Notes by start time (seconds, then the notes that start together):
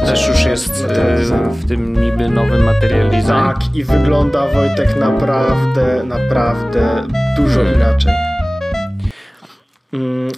Already playing: D#5
0.01 C#2 A#3 C#4 D#4 F4 G#4
0.23 D#5
0.34 D#2 A#3 C#4 D#4 F4 A#4
0.54 A#4, muted upright bass stroke
0.66 G2 C#5
0.88 D#5
0.98 F2 A3 C4 D#4 F4 G4
1.10 D#2
1.22 C2
1.30 E2 A3 C4 D#4 F4 G4
1.63 D#2
1.74 C2
1.85 A1
1.95 A#1 C#5
2.16 F4
2.28 C2 G#4
2.49 C5
2.60 G#1 C#5
2.81 C5
2.91 G1 A3 B3 D4 F4 G4 B4
3.12 F4
3.23 A1 A3 B3 D4 F4 G4
3.56 B1
3.88 C2 B3 C4 D4 E4 G4 E5
4.10 G4
4.21 E2 B4
4.42 D5
4.53 G2 E5
4.75 D5
4.85 A2 C#5
5.04 A3 C#4 D#4 E4 G4
5.08 E4
5.17 B2 G4
5.36 A#3 C4 C#4 E4 G4 B4
5.49 C3 A#4
5.81 F2 G#3 A#3 D#4 G4
6.14 C2 C5
6.34 G#3 A#3 D#4 A#4
6.45 A#1 A#4
6.69 G#4
6.77 D2 A3 C4 F#4 G#4
6.83 A4
7.09 C2
7.14 E5
7.41 B1
7.46 D5
7.65 C5
7.74 C#2 C#5
8.07 D#2 F5
8.39 F2 D#5
8.60 C#5
8.72 G2 E5
9.04 E2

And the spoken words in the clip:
też już jest e, w tym niby nowym material design? Tak, i wygląda Wojtek naprawdę, naprawdę dużo hmm. inaczej. Mm,